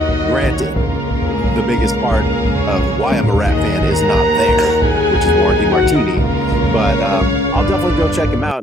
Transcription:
0.00 0.72 D#2 medium
0.00 0.72 D#3 medium
0.00 0.52 D#4 medium
0.00 0.76 F#4 medium
0.00 0.72 A#4 medium
0.00 0.53 D#5 medium
0.00 0.55 D#5 medium
0.00 0.72 F#5 medium
0.09 taiko medium
0.43 taiko medium
0.53 0.76 C#4 medium
0.53 0.76 C#5 medium
0.53 0.75 C#5 medium
0.75 3.42 C#2 medium
0.75 3.43 C#2 medium
0.75 3.42 C#3 medium
0.75 2.11 A#3 medium
0.75 1.20 F4 medium
0.75 1.94 A#4 medium
0.75 2.08 A#4 medium
0.75 3.43 A#4 medium
0.75 3.43 F5 medium
0.75 taiko medium
0.88 taiko low soft
1.10 taiko medium
1.21 1.66 G#4 medium
1.21 taiko low medium
1.44 taiko medium
1.65 2.10 A#4 medium
1.78 taiko medium
2.11 2.56 A#3 medium
2.11 2.99 G#4 medium
2.11 2.58 A#4 medium
2.11 2.56 A#4 medium
2.11 taiko medium
2.22 taiko low medium
2.45 taiko medium
2.56 3.24 C#4 medium
2.56 3.24 C#5 medium
2.56 taiko low medium
2.78 taiko medium
3.01 3.45 A#4 medium
3.12 taiko high loud
3.23 taiko low-mid loud
3.34 taiko low medium
3.45 6.13 D#2 medium
3.45 6.01 D#2 medium
3.45 6.13 D#3 medium
3.45 3.89 D#4 medium
3.45 4.37 G#4 medium
3.45 6.14 A#4 medium
3.45 3.88 D#5 medium
3.45 3.89 D#5 medium
3.45 6.14 F#5 medium
3.45 taiko medium
3.58 taiko low medium
3.81 taiko medium
3.91 4.80 A#4 loud
3.91 4.81 A#5 loud
3.91 4.83 A#5 loud
3.91 taiko low medium
4.15 taiko medium
4.37 4.81 F#4 medium
4.49 taiko loud
4.82 6.18 D#4 medium
4.82 5.71 G#4 loud
4.82 5.74 G#5 loud
4.82 5.73 G#5 loud
4.82 taiko medium
4.94 taiko low soft
5.15 taiko medium
5.28 taiko low medium
5.49 taiko medium
5.72 5.95 F#4 loud
5.72 5.95 F#5 loud
5.72 5.97 F#5 loud
5.83 taiko medium
5.94 6.17 D#4 loud
5.94 6.16 D#5 medium
5.94 6.18 D#5 medium
6.15 7.52 C#2 medium
6.15 7.53 C#2 medium
6.15 7.52 C#3 medium
6.15 7.08 A#3 medium
6.15 6.63 F4 medium
6.15 7.51 A#4 medium
6.15 7.07 A#4 medium
6.15 7.08 A#4 loud
6.15 8.51 F5 medium
6.15 taiko medium
6.29 taiko low soft
6.52 taiko medium
6.61 7.54 C#5 medium
6.61 taiko low medium
6.86 taiko medium
7.07 7.54 C#4 medium
7.07 7.56 C#5 medium
7.07 7.54 C#5 medium
7.21 taiko medium
7.54 8.51 G1 medium
7.54 8.51 G2 medium
7.54 8.51 D4 medium
7.54 8.51 B4 medium
7.54 8.51 D5 medium
7.54 taiko medium
7.67 taiko low soft
7.90 taiko medium
8.02 taiko low medium
8.24 taiko medium

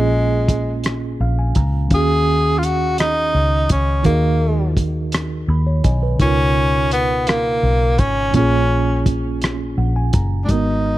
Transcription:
0.00 1.16 A#1 medium
0.00 1.86 A#2 medium
0.00 0.81 G#3 medium
0.00 1.87 A#3 medium
0.00 1.88 C#4 medium
0.00 1.89 F4 medium
0.00 1.90 G#4 medium
0.48 kick loud
0.48 closed hi-hat medium
0.84 cross-stick medium
0.84 closed hi-hat medium
1.20 1.52 A#1 medium
1.20 1.37 F5 medium
1.39 1.55 G#5 medium
1.55 1.88 C#2 medium
1.55 1.89 A#5 medium
1.55 kick medium
1.55 closed hi-hat medium
1.88 3.30 D#2 medium
1.88 4.00 D#3 medium
1.88 4.01 C#4 soft
1.88 4.02 F5 medium
1.88 kick loud
1.88 closed hi-hat medium
1.94 4.03 F#4 medium
1.94 2.60 G#4 loud
1.94 4.04 G#4 medium
2.58 2.66 F4 medium
2.63 2.99 F#4 loud
2.63 closed hi-hat medium
2.98 3.67 D#4 loud
2.98 cross-stick loud
2.98 closed hi-hat medium
3.35 3.67 C#2 medium
3.69 4.03 C#2 medium
3.69 4.04 C#4 medium
3.69 kick medium
3.69 closed hi-hat medium
4.02 5.45 D#2 medium
4.02 6.14 D#3 medium
4.02 4.73 A#3 medium
4.02 6.15 D#4 medium
4.02 6.16 F#4 medium
4.02 kick loud
4.02 closed hi-hat medium
4.07 6.17 G#4 soft
4.07 5.12 A#4 medium
4.07 5.13 D#5 medium
4.77 kick medium
4.77 closed hi-hat medium
5.12 cross-stick loud
5.12 closed hi-hat medium
5.48 5.81 D#2 medium
5.48 5.83 B5 medium
5.67 5.84 C#5 medium
5.84 6.17 B1 medium
5.84 6.01 D#5 medium
5.84 6.18 G#5 medium
5.84 kick medium
5.84 closed hi-hat medium
6.03 6.36 B4 medium
6.16 8.29 B2 medium
6.16 8.28 C#3 medium
6.16 kick loud
6.16 closed hi-hat medium
6.20 7.59 C#2 medium
6.20 6.88 C#4 loud
6.20 8.31 D#4 medium
6.20 8.31 F4 medium
6.20 8.32 A#4 medium
6.91 7.29 B3 loud
6.91 closed hi-hat medium
7.27 8.00 A#3 loud
7.27 cross-stick loud
7.27 closed hi-hat medium
7.63 7.99 B1 medium
7.98 8.31 G#1 medium
7.98 8.35 C#4 medium
7.98 kick medium
7.98 closed hi-hat medium
8.31 9.74 A#1 loud
8.31 10.43 A#2 medium
8.31 10.44 A#3 medium
8.31 10.45 C#4 medium
8.31 kick loud
8.31 closed hi-hat medium
8.35 9.02 C#4 medium
8.35 10.46 F4 medium
8.35 10.47 G#4 medium
9.06 kick medium
9.06 closed hi-hat medium
9.42 cross-stick loud
9.42 closed hi-hat medium
9.78 10.10 A#1 medium
9.78 9.94 F#5 medium
9.96 10.12 G#5 medium
10.13 10.46 F#1 medium
10.13 10.47 A#5 medium
10.13 kick medium
10.13 closed hi-hat medium
10.44 10.98 G#3 medium
10.44 10.53 D4 medium
10.44 10.98 D#4 soft
10.49 10.98 G#1 medium
10.49 10.98 D#4 medium
10.49 10.98 F#4 soft
10.49 10.98 A#4 medium
10.49 kick loud
10.49 closed hi-hat medium
10.54 10.98 B3 medium

